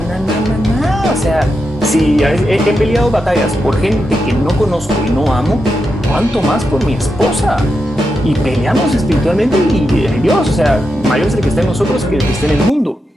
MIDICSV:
0, 0, Header, 1, 3, 480
1, 0, Start_track
1, 0, Tempo, 384862
1, 1775, Time_signature, 4, 2, 24, 8
1, 15833, End_track
2, 0, Start_track
2, 0, Title_t, "Picked electric bass"
2, 0, Program_c, 0, 34
2, 0, Note_on_c, 0, 29, 92
2, 273, Note_off_c, 0, 29, 0
2, 324, Note_on_c, 0, 29, 92
2, 747, Note_off_c, 0, 29, 0
2, 808, Note_on_c, 0, 29, 87
2, 1020, Note_off_c, 0, 29, 0
2, 1049, Note_on_c, 0, 36, 80
2, 1261, Note_off_c, 0, 36, 0
2, 1302, Note_on_c, 0, 29, 84
2, 1508, Note_off_c, 0, 29, 0
2, 1523, Note_on_c, 0, 36, 90
2, 1764, Note_off_c, 0, 36, 0
2, 1764, Note_on_c, 0, 38, 89
2, 2186, Note_off_c, 0, 38, 0
2, 2259, Note_on_c, 0, 38, 89
2, 2675, Note_off_c, 0, 38, 0
2, 2729, Note_on_c, 0, 38, 86
2, 2940, Note_off_c, 0, 38, 0
2, 2963, Note_on_c, 0, 33, 81
2, 3177, Note_off_c, 0, 33, 0
2, 3209, Note_on_c, 0, 38, 89
2, 3420, Note_off_c, 0, 38, 0
2, 3449, Note_on_c, 0, 38, 92
2, 3660, Note_off_c, 0, 38, 0
2, 3686, Note_on_c, 0, 31, 92
2, 4107, Note_off_c, 0, 31, 0
2, 4166, Note_on_c, 0, 31, 92
2, 4587, Note_off_c, 0, 31, 0
2, 4643, Note_on_c, 0, 31, 89
2, 4857, Note_off_c, 0, 31, 0
2, 4885, Note_on_c, 0, 38, 82
2, 5098, Note_off_c, 0, 38, 0
2, 5121, Note_on_c, 0, 31, 89
2, 5336, Note_off_c, 0, 31, 0
2, 5360, Note_on_c, 0, 31, 89
2, 5575, Note_off_c, 0, 31, 0
2, 5607, Note_on_c, 0, 31, 95
2, 6028, Note_off_c, 0, 31, 0
2, 6099, Note_on_c, 0, 31, 87
2, 6515, Note_off_c, 0, 31, 0
2, 6561, Note_on_c, 0, 31, 88
2, 6775, Note_off_c, 0, 31, 0
2, 6808, Note_on_c, 0, 38, 84
2, 7019, Note_off_c, 0, 38, 0
2, 7056, Note_on_c, 0, 31, 90
2, 7264, Note_off_c, 0, 31, 0
2, 7287, Note_on_c, 0, 31, 94
2, 7521, Note_off_c, 0, 31, 0
2, 7521, Note_on_c, 0, 29, 89
2, 7945, Note_off_c, 0, 29, 0
2, 8016, Note_on_c, 0, 29, 86
2, 8433, Note_off_c, 0, 29, 0
2, 8496, Note_on_c, 0, 29, 91
2, 8704, Note_off_c, 0, 29, 0
2, 8735, Note_on_c, 0, 36, 85
2, 8944, Note_off_c, 0, 36, 0
2, 8981, Note_on_c, 0, 29, 87
2, 9187, Note_off_c, 0, 29, 0
2, 9216, Note_on_c, 0, 36, 85
2, 9424, Note_off_c, 0, 36, 0
2, 9461, Note_on_c, 0, 38, 95
2, 9876, Note_off_c, 0, 38, 0
2, 9927, Note_on_c, 0, 38, 87
2, 10348, Note_off_c, 0, 38, 0
2, 10419, Note_on_c, 0, 38, 91
2, 10626, Note_off_c, 0, 38, 0
2, 10658, Note_on_c, 0, 33, 94
2, 10865, Note_off_c, 0, 33, 0
2, 10887, Note_on_c, 0, 38, 83
2, 11099, Note_off_c, 0, 38, 0
2, 11131, Note_on_c, 0, 38, 88
2, 11342, Note_off_c, 0, 38, 0
2, 11365, Note_on_c, 0, 38, 97
2, 11788, Note_off_c, 0, 38, 0
2, 11854, Note_on_c, 0, 38, 93
2, 12273, Note_off_c, 0, 38, 0
2, 12338, Note_on_c, 0, 38, 97
2, 12546, Note_off_c, 0, 38, 0
2, 12571, Note_on_c, 0, 33, 92
2, 12782, Note_off_c, 0, 33, 0
2, 12799, Note_on_c, 0, 38, 86
2, 13015, Note_off_c, 0, 38, 0
2, 13058, Note_on_c, 0, 38, 90
2, 13266, Note_off_c, 0, 38, 0
2, 13289, Note_on_c, 0, 38, 92
2, 13710, Note_off_c, 0, 38, 0
2, 13769, Note_on_c, 0, 38, 99
2, 14190, Note_off_c, 0, 38, 0
2, 14251, Note_on_c, 0, 38, 96
2, 14462, Note_off_c, 0, 38, 0
2, 14493, Note_on_c, 0, 33, 82
2, 14703, Note_off_c, 0, 33, 0
2, 14734, Note_on_c, 0, 38, 85
2, 14943, Note_off_c, 0, 38, 0
2, 14980, Note_on_c, 0, 35, 87
2, 15187, Note_off_c, 0, 35, 0
2, 15221, Note_on_c, 0, 36, 100
2, 15374, Note_off_c, 0, 36, 0
2, 15459, Note_on_c, 0, 36, 93
2, 15613, Note_off_c, 0, 36, 0
2, 15686, Note_on_c, 0, 36, 94
2, 15833, Note_off_c, 0, 36, 0
2, 15833, End_track
3, 0, Start_track
3, 0, Title_t, "Drums"
3, 338, Note_on_c, 9, 46, 64
3, 353, Note_on_c, 9, 38, 114
3, 462, Note_off_c, 9, 46, 0
3, 477, Note_off_c, 9, 38, 0
3, 569, Note_on_c, 9, 36, 84
3, 694, Note_off_c, 9, 36, 0
3, 808, Note_on_c, 9, 36, 106
3, 809, Note_on_c, 9, 46, 62
3, 933, Note_off_c, 9, 36, 0
3, 934, Note_off_c, 9, 46, 0
3, 1048, Note_on_c, 9, 36, 88
3, 1173, Note_off_c, 9, 36, 0
3, 1281, Note_on_c, 9, 46, 61
3, 1296, Note_on_c, 9, 38, 118
3, 1406, Note_off_c, 9, 46, 0
3, 1421, Note_off_c, 9, 38, 0
3, 1525, Note_on_c, 9, 36, 90
3, 1650, Note_off_c, 9, 36, 0
3, 1767, Note_on_c, 9, 36, 115
3, 1771, Note_on_c, 9, 46, 63
3, 1892, Note_off_c, 9, 36, 0
3, 1896, Note_off_c, 9, 46, 0
3, 2251, Note_on_c, 9, 46, 61
3, 2266, Note_on_c, 9, 38, 112
3, 2376, Note_off_c, 9, 46, 0
3, 2391, Note_off_c, 9, 38, 0
3, 2487, Note_on_c, 9, 36, 87
3, 2612, Note_off_c, 9, 36, 0
3, 2727, Note_on_c, 9, 36, 105
3, 2729, Note_on_c, 9, 46, 54
3, 2851, Note_off_c, 9, 36, 0
3, 2854, Note_off_c, 9, 46, 0
3, 2966, Note_on_c, 9, 36, 84
3, 3091, Note_off_c, 9, 36, 0
3, 3210, Note_on_c, 9, 46, 58
3, 3225, Note_on_c, 9, 38, 116
3, 3335, Note_off_c, 9, 46, 0
3, 3350, Note_off_c, 9, 38, 0
3, 3449, Note_on_c, 9, 36, 91
3, 3574, Note_off_c, 9, 36, 0
3, 3678, Note_on_c, 9, 46, 65
3, 3685, Note_on_c, 9, 36, 119
3, 3802, Note_off_c, 9, 46, 0
3, 3810, Note_off_c, 9, 36, 0
3, 4171, Note_on_c, 9, 46, 61
3, 4185, Note_on_c, 9, 38, 116
3, 4295, Note_off_c, 9, 46, 0
3, 4310, Note_off_c, 9, 38, 0
3, 4408, Note_on_c, 9, 36, 82
3, 4533, Note_off_c, 9, 36, 0
3, 4647, Note_on_c, 9, 46, 59
3, 4648, Note_on_c, 9, 36, 100
3, 4771, Note_off_c, 9, 46, 0
3, 4772, Note_off_c, 9, 36, 0
3, 4889, Note_on_c, 9, 36, 86
3, 5013, Note_off_c, 9, 36, 0
3, 5121, Note_on_c, 9, 46, 66
3, 5135, Note_on_c, 9, 38, 119
3, 5245, Note_off_c, 9, 46, 0
3, 5260, Note_off_c, 9, 38, 0
3, 5366, Note_on_c, 9, 36, 91
3, 5490, Note_off_c, 9, 36, 0
3, 5606, Note_on_c, 9, 46, 62
3, 5607, Note_on_c, 9, 36, 123
3, 5730, Note_off_c, 9, 46, 0
3, 5732, Note_off_c, 9, 36, 0
3, 6087, Note_on_c, 9, 46, 59
3, 6102, Note_on_c, 9, 38, 112
3, 6212, Note_off_c, 9, 46, 0
3, 6227, Note_off_c, 9, 38, 0
3, 6326, Note_on_c, 9, 36, 87
3, 6451, Note_off_c, 9, 36, 0
3, 6557, Note_on_c, 9, 46, 55
3, 6565, Note_on_c, 9, 36, 103
3, 6682, Note_off_c, 9, 46, 0
3, 6690, Note_off_c, 9, 36, 0
3, 6805, Note_on_c, 9, 36, 80
3, 6930, Note_off_c, 9, 36, 0
3, 7039, Note_on_c, 9, 46, 57
3, 7054, Note_on_c, 9, 38, 115
3, 7163, Note_off_c, 9, 46, 0
3, 7178, Note_off_c, 9, 38, 0
3, 7285, Note_on_c, 9, 36, 84
3, 7410, Note_off_c, 9, 36, 0
3, 7528, Note_on_c, 9, 36, 121
3, 7528, Note_on_c, 9, 49, 99
3, 7653, Note_off_c, 9, 36, 0
3, 7653, Note_off_c, 9, 49, 0
3, 8005, Note_on_c, 9, 46, 61
3, 8020, Note_on_c, 9, 38, 114
3, 8130, Note_off_c, 9, 46, 0
3, 8145, Note_off_c, 9, 38, 0
3, 8252, Note_on_c, 9, 36, 88
3, 8376, Note_off_c, 9, 36, 0
3, 8495, Note_on_c, 9, 36, 101
3, 8497, Note_on_c, 9, 46, 52
3, 8620, Note_off_c, 9, 36, 0
3, 8621, Note_off_c, 9, 46, 0
3, 8736, Note_on_c, 9, 36, 84
3, 8860, Note_off_c, 9, 36, 0
3, 8979, Note_on_c, 9, 46, 63
3, 8994, Note_on_c, 9, 38, 114
3, 9103, Note_off_c, 9, 46, 0
3, 9118, Note_off_c, 9, 38, 0
3, 9217, Note_on_c, 9, 36, 90
3, 9342, Note_off_c, 9, 36, 0
3, 9458, Note_on_c, 9, 36, 114
3, 9463, Note_on_c, 9, 46, 63
3, 9583, Note_off_c, 9, 36, 0
3, 9588, Note_off_c, 9, 46, 0
3, 9941, Note_on_c, 9, 46, 63
3, 9956, Note_on_c, 9, 38, 115
3, 10066, Note_off_c, 9, 46, 0
3, 10081, Note_off_c, 9, 38, 0
3, 10177, Note_on_c, 9, 36, 93
3, 10301, Note_off_c, 9, 36, 0
3, 10417, Note_on_c, 9, 36, 97
3, 10423, Note_on_c, 9, 46, 62
3, 10542, Note_off_c, 9, 36, 0
3, 10547, Note_off_c, 9, 46, 0
3, 10660, Note_on_c, 9, 36, 85
3, 10785, Note_off_c, 9, 36, 0
3, 10900, Note_on_c, 9, 46, 64
3, 10915, Note_on_c, 9, 38, 112
3, 11025, Note_off_c, 9, 46, 0
3, 11039, Note_off_c, 9, 38, 0
3, 11134, Note_on_c, 9, 36, 86
3, 11259, Note_off_c, 9, 36, 0
3, 11370, Note_on_c, 9, 46, 62
3, 11373, Note_on_c, 9, 36, 122
3, 11495, Note_off_c, 9, 46, 0
3, 11497, Note_off_c, 9, 36, 0
3, 11859, Note_on_c, 9, 46, 57
3, 11874, Note_on_c, 9, 38, 115
3, 11984, Note_off_c, 9, 46, 0
3, 11999, Note_off_c, 9, 38, 0
3, 12096, Note_on_c, 9, 36, 95
3, 12220, Note_off_c, 9, 36, 0
3, 12336, Note_on_c, 9, 36, 107
3, 12339, Note_on_c, 9, 46, 57
3, 12461, Note_off_c, 9, 36, 0
3, 12464, Note_off_c, 9, 46, 0
3, 12575, Note_on_c, 9, 36, 78
3, 12699, Note_off_c, 9, 36, 0
3, 12816, Note_on_c, 9, 46, 57
3, 12831, Note_on_c, 9, 38, 113
3, 12940, Note_off_c, 9, 46, 0
3, 12955, Note_off_c, 9, 38, 0
3, 13051, Note_on_c, 9, 36, 100
3, 13176, Note_off_c, 9, 36, 0
3, 13292, Note_on_c, 9, 36, 107
3, 13296, Note_on_c, 9, 46, 63
3, 13417, Note_off_c, 9, 36, 0
3, 13420, Note_off_c, 9, 46, 0
3, 13760, Note_on_c, 9, 46, 64
3, 13775, Note_on_c, 9, 38, 112
3, 13885, Note_off_c, 9, 46, 0
3, 13900, Note_off_c, 9, 38, 0
3, 14013, Note_on_c, 9, 36, 82
3, 14137, Note_off_c, 9, 36, 0
3, 14254, Note_on_c, 9, 46, 59
3, 14255, Note_on_c, 9, 36, 109
3, 14379, Note_off_c, 9, 36, 0
3, 14379, Note_off_c, 9, 46, 0
3, 14497, Note_on_c, 9, 36, 88
3, 14621, Note_off_c, 9, 36, 0
3, 14763, Note_on_c, 9, 38, 63
3, 14888, Note_off_c, 9, 38, 0
3, 14982, Note_on_c, 9, 43, 88
3, 15107, Note_off_c, 9, 43, 0
3, 15219, Note_on_c, 9, 36, 122
3, 15221, Note_on_c, 9, 49, 127
3, 15344, Note_off_c, 9, 36, 0
3, 15346, Note_off_c, 9, 49, 0
3, 15576, Note_on_c, 9, 36, 94
3, 15698, Note_on_c, 9, 46, 68
3, 15701, Note_off_c, 9, 36, 0
3, 15713, Note_on_c, 9, 38, 127
3, 15823, Note_off_c, 9, 46, 0
3, 15833, Note_off_c, 9, 38, 0
3, 15833, End_track
0, 0, End_of_file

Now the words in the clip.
na, na, na, na. O sea, si he, peleado batallas por gente que no conozco y no amo, ¿cuánto más por mi esposa? Y peleamos espiritualmente y eh, Dios, o sea, mayor es el que está en nosotros que el que está en el mundo.